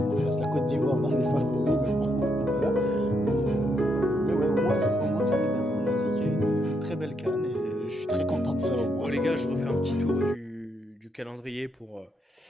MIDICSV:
0, 0, Header, 1, 2, 480
1, 0, Start_track
1, 0, Tempo, 560224
1, 1431, Time_signature, 3, 2, 24, 8
1, 1894, Tempo, 522648
1, 4774, Tempo, 550964
1, 7654, Tempo, 526316
1, 9210, End_track
2, 0, Start_track
2, 0, Title_t, "Felt piano"
2, 0, Program_c, 0, 0
2, 0, Note_on_c, 0, 44, 43
2, 0, Note_on_c, 0, 71, 37
2, 101, Note_on_c, 0, 68, 43
2, 119, Control_c, 0, 64, 127
2, 153, Note_on_c, 0, 51, 38
2, 172, Note_off_c, 0, 71, 0
2, 235, Note_on_c, 0, 75, 38
2, 294, Note_off_c, 0, 68, 0
2, 368, Note_on_c, 0, 80, 39
2, 406, Note_off_c, 0, 51, 0
2, 422, Note_off_c, 0, 75, 0
2, 476, Note_on_c, 0, 59, 35
2, 481, Note_on_c, 0, 71, 41
2, 550, Note_off_c, 0, 80, 0
2, 603, Note_on_c, 0, 68, 37
2, 633, Note_on_c, 0, 63, 38
2, 667, Note_off_c, 0, 71, 0
2, 700, Note_on_c, 0, 66, 52
2, 708, Note_on_c, 0, 71, 38
2, 730, Note_off_c, 0, 59, 0
2, 785, Note_on_c, 0, 51, 33
2, 789, Note_off_c, 0, 68, 0
2, 837, Note_on_c, 0, 68, 36
2, 889, Note_off_c, 0, 63, 0
2, 902, Note_off_c, 0, 71, 0
2, 932, Note_off_c, 0, 68, 0
2, 945, Note_on_c, 0, 68, 47
2, 947, Note_off_c, 0, 66, 0
2, 952, Note_on_c, 0, 75, 39
2, 955, Note_on_c, 0, 59, 34
2, 1046, Note_off_c, 0, 51, 0
2, 1075, Note_on_c, 0, 80, 37
2, 1125, Note_on_c, 0, 51, 33
2, 1146, Note_off_c, 0, 75, 0
2, 1199, Note_on_c, 0, 71, 39
2, 1212, Note_off_c, 0, 59, 0
2, 1268, Note_off_c, 0, 80, 0
2, 1276, Note_on_c, 0, 59, 37
2, 1303, Note_off_c, 0, 68, 0
2, 1316, Note_on_c, 0, 68, 36
2, 1375, Note_off_c, 0, 51, 0
2, 1387, Note_off_c, 0, 71, 0
2, 1399, Note_off_c, 0, 44, 0
2, 1427, Note_on_c, 0, 75, 65
2, 1432, Note_off_c, 0, 59, 0
2, 1432, Note_off_c, 0, 68, 0
2, 1445, Control_c, 0, 64, 0
2, 1448, Note_on_c, 0, 37, 42
2, 1565, Control_c, 0, 64, 127
2, 1605, Note_on_c, 0, 56, 41
2, 1756, Note_on_c, 0, 61, 36
2, 1843, Note_off_c, 0, 56, 0
2, 1892, Note_off_c, 0, 75, 0
2, 1899, Note_on_c, 0, 73, 56
2, 1910, Note_on_c, 0, 64, 38
2, 2002, Note_off_c, 0, 61, 0
2, 2069, Note_on_c, 0, 61, 38
2, 2133, Note_on_c, 0, 71, 68
2, 2143, Note_off_c, 0, 73, 0
2, 2165, Note_off_c, 0, 64, 0
2, 2251, Note_on_c, 0, 56, 36
2, 2259, Note_off_c, 0, 71, 0
2, 2272, Note_on_c, 0, 70, 68
2, 2324, Note_off_c, 0, 61, 0
2, 2388, Note_off_c, 0, 70, 0
2, 2396, Note_on_c, 0, 71, 76
2, 2410, Note_on_c, 0, 61, 39
2, 2494, Note_off_c, 0, 56, 0
2, 2562, Note_on_c, 0, 56, 35
2, 2652, Note_off_c, 0, 61, 0
2, 2712, Note_on_c, 0, 44, 41
2, 2808, Note_off_c, 0, 56, 0
2, 2835, Note_off_c, 0, 37, 0
2, 2866, Note_on_c, 0, 70, 65
2, 2868, Note_off_c, 0, 71, 0
2, 2875, Note_on_c, 0, 37, 50
2, 2879, Control_c, 0, 64, 0
2, 2962, Note_off_c, 0, 44, 0
2, 3024, Control_c, 0, 64, 127
2, 3040, Note_on_c, 0, 56, 42
2, 3188, Note_on_c, 0, 61, 38
2, 3285, Note_off_c, 0, 56, 0
2, 3335, Note_on_c, 0, 68, 73
2, 3341, Note_off_c, 0, 70, 0
2, 3355, Note_on_c, 0, 64, 39
2, 3439, Note_off_c, 0, 61, 0
2, 3493, Note_on_c, 0, 61, 45
2, 3558, Note_on_c, 0, 66, 71
2, 3576, Note_off_c, 0, 68, 0
2, 3602, Note_off_c, 0, 64, 0
2, 3662, Note_on_c, 0, 56, 39
2, 3750, Note_off_c, 0, 61, 0
2, 3798, Note_on_c, 0, 68, 64
2, 3806, Note_off_c, 0, 66, 0
2, 3817, Note_on_c, 0, 61, 45
2, 3914, Note_off_c, 0, 56, 0
2, 3921, Note_on_c, 0, 70, 61
2, 3926, Note_off_c, 0, 68, 0
2, 3985, Note_on_c, 0, 56, 36
2, 4047, Note_off_c, 0, 70, 0
2, 4059, Note_on_c, 0, 71, 77
2, 4071, Note_off_c, 0, 61, 0
2, 4159, Note_on_c, 0, 44, 41
2, 4176, Note_off_c, 0, 71, 0
2, 4176, Note_on_c, 0, 73, 80
2, 4234, Note_off_c, 0, 56, 0
2, 4263, Note_off_c, 0, 37, 0
2, 4287, Note_on_c, 0, 75, 84
2, 4294, Note_off_c, 0, 73, 0
2, 4295, Note_off_c, 0, 44, 0
2, 4309, Control_c, 0, 64, 0
2, 4309, Note_on_c, 0, 44, 53
2, 4444, Control_c, 0, 64, 127
2, 4468, Note_on_c, 0, 56, 44
2, 4631, Note_on_c, 0, 59, 37
2, 4637, Note_on_c, 0, 71, 68
2, 4650, Note_off_c, 0, 75, 0
2, 4717, Note_off_c, 0, 56, 0
2, 4749, Note_on_c, 0, 73, 80
2, 4763, Note_on_c, 0, 63, 46
2, 4766, Note_off_c, 0, 71, 0
2, 4875, Note_off_c, 0, 59, 0
2, 4937, Note_on_c, 0, 59, 41
2, 5016, Note_off_c, 0, 63, 0
2, 5079, Note_on_c, 0, 56, 38
2, 5182, Note_off_c, 0, 59, 0
2, 5226, Note_on_c, 0, 71, 70
2, 5229, Note_off_c, 0, 73, 0
2, 5235, Note_on_c, 0, 59, 38
2, 5334, Note_off_c, 0, 56, 0
2, 5394, Note_on_c, 0, 56, 37
2, 5494, Note_off_c, 0, 59, 0
2, 5563, Note_on_c, 0, 51, 36
2, 5655, Note_off_c, 0, 56, 0
2, 5669, Note_off_c, 0, 44, 0
2, 5683, Note_on_c, 0, 44, 35
2, 5691, Note_on_c, 0, 56, 31
2, 5703, Note_on_c, 0, 59, 27
2, 5707, Note_on_c, 0, 68, 63
2, 5710, Note_on_c, 0, 63, 28
2, 5716, Note_off_c, 0, 71, 0
2, 5737, Control_c, 0, 64, 0
2, 5821, Note_off_c, 0, 51, 0
2, 5878, Control_c, 0, 64, 127
2, 6442, Note_on_c, 0, 66, 58
2, 6443, Note_off_c, 0, 68, 0
2, 6686, Note_on_c, 0, 68, 51
2, 6689, Note_off_c, 0, 66, 0
2, 7123, Note_off_c, 0, 44, 0
2, 7127, Note_off_c, 0, 56, 0
2, 7133, Note_off_c, 0, 59, 0
2, 7137, Note_off_c, 0, 63, 0
2, 7161, Note_on_c, 0, 75, 63
2, 7175, Note_off_c, 0, 68, 0
2, 7180, Note_on_c, 0, 42, 37
2, 7195, Control_c, 0, 64, 0
2, 7331, Control_c, 0, 64, 127
2, 7342, Note_on_c, 0, 58, 32
2, 7498, Note_on_c, 0, 61, 29
2, 7593, Note_off_c, 0, 58, 0
2, 7632, Note_on_c, 0, 73, 52
2, 7645, Note_off_c, 0, 75, 0
2, 7645, Note_on_c, 0, 66, 35
2, 7753, Note_off_c, 0, 61, 0
2, 7814, Note_on_c, 0, 61, 33
2, 7911, Note_off_c, 0, 66, 0
2, 7977, Note_on_c, 0, 58, 31
2, 8075, Note_off_c, 0, 61, 0
2, 8124, Note_on_c, 0, 71, 63
2, 8130, Note_off_c, 0, 73, 0
2, 8140, Note_on_c, 0, 61, 37
2, 8237, Note_off_c, 0, 58, 0
2, 8294, Note_on_c, 0, 58, 31
2, 8400, Note_off_c, 0, 61, 0
2, 8469, Note_on_c, 0, 49, 34
2, 8557, Note_off_c, 0, 58, 0
2, 8590, Note_off_c, 0, 42, 0
2, 8603, Note_on_c, 0, 70, 57
2, 8616, Note_off_c, 0, 71, 0
2, 8622, Note_on_c, 0, 42, 40
2, 8640, Control_c, 0, 64, 0
2, 8723, Note_off_c, 0, 49, 0
2, 8772, Control_c, 0, 64, 127
2, 8777, Note_on_c, 0, 58, 40
2, 8935, Note_on_c, 0, 61, 34
2, 8964, Note_on_c, 0, 66, 56
2, 8968, Note_off_c, 0, 70, 0
2, 9030, Note_off_c, 0, 58, 0
2, 9072, Note_on_c, 0, 68, 70
2, 9075, Note_off_c, 0, 66, 0
2, 9089, Note_on_c, 0, 66, 38
2, 9188, Note_off_c, 0, 61, 0
2, 9210, Note_off_c, 0, 42, 0
2, 9210, Note_off_c, 0, 66, 0
2, 9210, Note_off_c, 0, 68, 0
2, 9210, End_track
0, 0, End_of_file